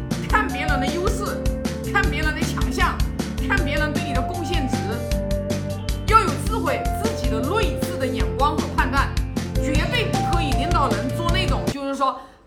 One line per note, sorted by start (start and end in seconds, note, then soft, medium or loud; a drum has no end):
0.00 0.34 A#2 medium
0.00 0.29 F3 medium
0.00 0.10 A#3 medium
0.00 0.11 D4 medium
0.00 0.87 D4 medium
0.00 0.34 F4 medium
0.00 0.11 A#4 medium
0.10 0.26 A#1 medium
0.10 0.30 A#2 medium
0.10 0.30 D3 medium
0.10 0.30 F3 medium
0.10 0.34 A#3 medium
0.10 0.30 A#3 medium
0.10 0.30 D4 medium
0.10 0.29 A#4 medium
0.10 snare medium
0.10 closed hi-hat medium
0.29 0.62 D2 medium
0.29 0.49 D3 medium
0.29 0.48 C4 soft
0.29 0.49 D4 medium
0.29 0.49 A4 soft
0.29 kick medium
0.29 closed hi-hat medium
0.48 0.87 D3 medium
0.48 2.03 D3 medium
0.48 0.87 F#3 medium
0.48 0.87 C4 medium
0.48 0.89 D4 medium
0.48 0.89 A4 medium
0.48 0.90 F#5 loud
0.48 closed hi-hat medium
0.68 0.84 D2 medium
0.68 1.26 A3 soft
0.68 kick medium
0.68 closed hi-hat medium
0.87 1.04 D2 medium
0.87 1.07 D3 medium
0.87 1.07 F#3 medium
0.87 1.45 C4 soft
0.87 1.07 C4 medium
0.87 1.07 D4 medium
0.87 1.05 A4 medium
0.87 1.28 D5 medium
0.87 snare loud
0.87 closed hi-hat medium
1.06 1.23 D2 medium
1.06 1.25 C4 soft
1.06 1.26 D4 soft
1.06 2.60 F#4 medium
1.06 1.26 A4 soft
1.06 kick medium
1.06 closed hi-hat medium
1.25 1.42 D2 medium
1.25 1.64 F#3 medium
1.25 1.65 A3 medium
1.25 1.64 C4 medium
1.25 1.66 D4 medium
1.25 1.66 A4 medium
1.25 1.86 C5 medium
1.25 closed hi-hat medium
1.45 1.61 D2 medium
1.45 1.83 C4 soft
1.45 kick medium
1.45 closed hi-hat medium
1.64 1.81 D#2 medium
1.64 1.84 D3 medium
1.64 1.84 F#3 medium
1.64 2.23 A3 medium
1.64 1.84 C4 medium
1.64 1.84 D4 medium
1.64 1.82 A4 medium
1.64 snare medium
1.64 closed hi-hat medium
1.83 2.00 C2 medium
1.83 2.42 C4 medium
1.83 2.03 C4 soft
1.83 2.03 D4 soft
1.83 2.03 A4 soft
1.83 2.42 A4 medium
1.83 closed hi-hat medium
2.03 2.19 D2 medium
2.03 2.41 D3 medium
2.03 5.54 D3 medium
2.03 2.41 F#3 medium
2.03 2.41 C4 medium
2.03 2.42 D4 medium
2.03 2.43 A4 medium
2.03 kick loud
2.03 closed hi-hat medium
2.23 2.39 D2 medium
2.23 2.80 A3 medium
2.23 kick medium
2.23 closed hi-hat medium
2.41 2.58 D2 loud
2.41 2.61 D3 medium
2.41 2.61 F#3 medium
2.41 2.52 A#3 soft
2.41 2.62 C4 medium
2.41 2.61 D4 loud
2.41 2.59 A4 loud
2.41 snare loud
2.41 closed hi-hat medium
2.52 2.98 C4 soft
2.60 2.77 D2 medium
2.60 2.79 C4 soft
2.60 2.80 D4 soft
2.60 3.61 F#4 medium
2.60 2.80 A4 medium
2.60 kick medium
2.60 closed hi-hat medium
2.79 2.96 D2 medium
2.79 3.17 F#3 medium
2.79 3.19 A3 medium
2.79 3.18 C4 medium
2.79 3.19 D4 medium
2.79 3.20 A4 medium
2.79 kick medium
2.79 closed hi-hat medium
3.00 3.16 D#2 medium
3.00 3.37 C4 medium
3.00 kick loud
3.00 closed hi-hat medium
3.18 3.35 D2 medium
3.18 3.38 D3 medium
3.18 3.38 F#3 medium
3.18 3.80 A3 medium
3.18 3.38 C4 medium
3.18 3.38 D4 medium
3.18 3.36 A4 medium
3.18 snare loud
3.18 closed hi-hat medium
3.37 3.54 F#1 medium
3.37 3.61 C4 medium
3.37 3.58 C4 soft
3.37 3.57 D4 soft
3.37 3.57 A4 medium
3.37 kick medium
3.37 closed hi-hat medium
3.57 3.73 G1 medium
3.57 3.94 G2 medium
3.57 5.10 G2 medium
3.57 3.95 D3 medium
3.57 3.95 G3 medium
3.57 3.96 A#3 medium
3.57 3.96 D4 medium
3.57 3.98 A4 medium
3.57 3.97 D5 medium
3.57 kick loud
3.57 closed hi-hat medium
3.77 3.93 G1 medium
3.77 4.72 A#3 medium
3.77 kick medium
3.77 closed hi-hat medium
3.95 4.12 G1 medium
3.95 4.15 G2 medium
3.95 4.15 D3 medium
3.95 4.16 G3 medium
3.95 4.16 A#3 medium
3.95 4.53 D4 medium
3.95 4.15 D4 medium
3.95 4.14 A4 medium
3.95 4.35 F5 medium
3.95 snare medium
3.95 closed hi-hat medium
4.15 4.31 G1 medium
4.15 4.33 G3 soft
4.15 4.34 A#3 soft
4.15 4.35 D4 soft
4.15 4.34 A4 soft
4.15 5.69 A4 soft
4.15 kick medium
4.15 closed hi-hat medium
4.33 4.50 G1 loud
4.33 4.72 G3 medium
4.33 5.87 G3 medium
4.33 4.73 A#3 soft
4.33 4.73 D4 medium
4.33 4.71 G5 loud
4.33 closed hi-hat medium
4.37 4.74 A4 medium
4.54 4.70 A1 medium
4.54 4.91 D4 medium
4.54 kick medium
4.54 closed hi-hat medium
4.71 4.89 G1 medium
4.71 4.92 G2 medium
4.71 4.92 D3 medium
4.71 4.93 G3 medium
4.71 5.29 A#3 medium
4.71 4.93 A#3 medium
4.71 4.92 D4 medium
4.71 4.91 A4 medium
4.71 4.93 G5 medium
4.71 snare loud
4.71 closed hi-hat medium
4.91 5.08 F1 medium
4.91 5.11 G3 soft
4.91 5.11 A#3 soft
4.91 5.49 D4 medium
4.91 5.11 D4 soft
4.91 5.12 A4 soft
4.91 6.08 D5 medium
4.91 open hi-hat medium
5.11 5.27 G1 loud
5.11 5.49 G2 medium
5.11 6.46 G2 medium
5.11 5.49 D3 medium
5.11 5.50 G3 medium
5.11 5.50 A#3 medium
5.11 5.51 D4 medium
5.11 5.52 A4 medium
5.11 kick loud
5.11 closed hi-hat medium
5.30 5.47 G1 medium
5.30 6.26 A#3 medium
5.30 kick medium
5.30 closed hi-hat medium
5.50 5.66 G1 medium
5.50 5.69 G2 medium
5.50 5.70 D3 medium
5.50 5.70 G3 medium
5.50 5.70 A#3 medium
5.50 6.07 D4 medium
5.50 5.69 D4 medium
5.50 5.68 A4 medium
5.50 snare medium
5.50 closed hi-hat medium
5.69 5.85 G1 medium
5.69 5.87 G3 soft
5.69 5.88 A#3 soft
5.69 5.89 D4 soft
5.69 5.79 G4 medium
5.69 5.89 A4 soft
5.69 closed hi-hat medium
5.79 6.50 A4 medium
5.88 6.05 G1 medium
5.88 6.27 G3 medium
5.88 6.50 G3 medium
5.88 6.27 A#3 medium
5.88 6.28 D4 medium
5.88 6.29 A4 medium
5.88 kick medium
5.88 closed hi-hat loud
6.08 6.24 A1 medium
6.08 6.51 D4 medium
6.08 kick loud
6.08 closed hi-hat medium
6.27 6.43 G1 medium
6.27 6.46 G2 medium
6.27 6.47 D3 medium
6.27 6.47 G3 medium
6.27 6.51 A#3 medium
6.27 6.47 A#3 medium
6.27 6.47 D4 medium
6.27 6.45 A4 medium
6.27 snare loud
6.27 closed hi-hat medium
6.46 6.78 F1 medium
6.46 6.65 F2 medium
6.46 6.66 C4 medium
6.46 6.66 F4 medium
6.46 6.66 A4 medium
6.46 kick loud
6.46 open hi-hat medium
6.66 8.19 F2 medium
6.66 7.04 F3 medium
6.66 7.04 C4 medium
6.66 7.05 F4 medium
6.66 7.06 A4 medium
6.66 7.06 F5 loud
6.66 closed hi-hat medium
6.85 7.01 F1 medium
6.85 7.81 A3 medium
6.85 kick medium
6.85 closed hi-hat medium
7.04 7.20 F1 medium
7.04 7.24 F3 medium
7.04 7.61 C4 medium
7.04 7.24 C4 medium
7.04 7.23 F4 medium
7.04 7.22 A4 medium
7.04 7.45 D5 medium
7.04 snare loud
7.04 closed hi-hat medium
7.23 7.40 F1 medium
7.23 7.43 C4 soft
7.23 8.78 F4 medium
7.23 7.44 F4 soft
7.23 7.43 A4 soft
7.23 kick medium
7.23 closed hi-hat medium
7.42 7.59 F1 loud
7.42 7.81 F3 medium
7.42 8.97 F3 medium
7.42 7.81 C4 medium
7.42 7.82 F4 medium
7.42 7.83 A4 medium
7.42 8.04 C5 medium
7.42 closed hi-hat loud
7.63 7.78 F1 medium
7.63 8.00 C4 medium
7.63 kick medium
7.63 closed hi-hat medium
7.81 7.98 G1 medium
7.81 8.01 F3 medium
7.81 8.39 A3 medium
7.81 8.01 C4 medium
7.81 8.01 F4 medium
7.81 7.99 A4 medium
7.81 snare medium
7.81 closed hi-hat medium
8.00 8.17 G1 medium
8.00 8.58 C4 soft
8.00 8.20 C4 soft
8.00 8.21 F4 soft
8.00 8.20 A4 soft
8.00 8.60 A4 medium
8.00 open hi-hat medium
8.20 8.36 F1 medium
8.20 9.75 F2 medium
8.20 8.58 F3 medium
8.20 8.58 C4 medium
8.20 8.60 F4 medium
8.20 8.60 A4 medium
8.20 kick loud
8.20 closed hi-hat medium
8.39 8.56 F1 medium
8.39 9.36 A3 soft
8.39 kick medium
8.39 closed hi-hat medium
8.58 8.75 F1 loud
8.58 8.78 F3 medium
8.58 9.15 C4 soft
8.58 8.79 C4 medium
8.58 8.78 F4 medium
8.58 8.76 A4 medium
8.58 snare loud
8.58 closed hi-hat medium
8.77 8.94 F1 medium
8.77 8.96 C4 soft
8.77 10.32 F4 soft
8.77 8.98 F4 soft
8.77 8.97 A4 medium
8.77 kick medium
8.77 closed hi-hat medium
8.97 9.13 F1 medium
8.97 9.35 F3 medium
8.97 11.72 F3 medium
8.97 9.35 C4 medium
8.97 9.36 F4 medium
8.97 9.37 A4 medium
8.97 kick medium
8.97 closed hi-hat medium
9.17 9.33 G1 medium
9.17 9.54 C4 soft
9.17 kick loud
9.17 closed hi-hat medium
9.35 9.52 F1 medium
9.35 9.55 F3 medium
9.35 9.94 A3 medium
9.35 9.55 C4 medium
9.35 9.55 F4 medium
9.35 9.53 A4 medium
9.35 snare loud
9.35 closed hi-hat medium
9.54 9.71 A1 medium
9.54 9.79 C4 medium
9.54 9.75 C4 soft
9.54 9.75 F4 soft
9.54 9.74 A4 medium
9.54 9.76 C5 medium
9.54 kick medium
9.54 closed hi-hat medium
9.74 9.91 A#1 loud
9.74 10.13 A#2 medium
9.74 11.27 A#2 medium
9.74 11.28 D3 medium
9.74 10.11 F3 medium
9.74 10.13 A#3 medium
9.74 10.14 D4 medium
9.74 10.14 A4 medium
9.74 10.15 D5 loud
9.74 kick loud
9.74 crash loud
9.94 10.10 A#1 medium
9.94 11.08 A3 medium
9.94 ride medium
10.12 10.29 A#1 loud
10.12 10.70 F3 medium
10.12 10.72 A#3 medium
10.12 10.51 D4 medium
10.12 10.71 D4 medium
10.12 10.69 A4 medium
10.12 10.54 G5 loud
10.12 snare loud
10.12 ride medium
10.32 10.49 A#1 medium
10.32 10.70 F4 medium
10.32 kick loud
10.32 ride medium
10.51 10.68 A#1 loud
10.51 10.90 D4 medium
10.51 10.92 F5 medium
10.51 kick loud
10.51 ride medium
10.70 10.87 A#1 medium
10.70 10.88 F3 soft
10.70 10.89 A#3 soft
10.70 10.91 D4 soft
10.70 11.72 F4 medium
10.70 10.90 A4 medium
10.70 kick loud
10.70 ride medium
10.89 11.06 A#1 medium
10.89 11.09 F3 medium
10.89 11.10 A#3 medium
10.89 11.66 D4 medium
10.89 11.09 D4 medium
10.89 11.07 A4 medium
10.89 11.10 D5 loud
10.89 snare loud
10.89 ride medium
11.08 11.25 A#1 medium
11.08 11.28 F3 soft
11.08 11.47 A3 medium
11.08 11.29 A#3 soft
11.08 11.29 D4 medium
11.08 11.28 A4 soft
11.08 11.72 D5 medium
11.08 ride medium
11.28 11.45 A#1 loud
11.28 11.67 A#2 medium
11.28 11.72 A#2 medium
11.28 11.72 D3 medium
11.28 11.65 F3 medium
11.28 11.67 A#3 medium
11.28 11.68 D4 medium
11.28 11.68 A4 loud
11.28 kick loud
11.28 ride medium
11.48 11.64 A#1 medium
11.48 11.72 A3 medium
11.48 kick medium
11.48 ride soft
11.66 11.72 A#1 loud
11.66 11.72 F3 medium
11.66 11.72 A#3 medium
11.66 11.72 D4 medium
11.66 snare loud
11.66 ride medium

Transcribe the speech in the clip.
看别人的优势，看别人的强项，看别人对你的贡献值，要有智慧，自己的睿智的眼光和判断，绝对不可以领导人做那种，就是说，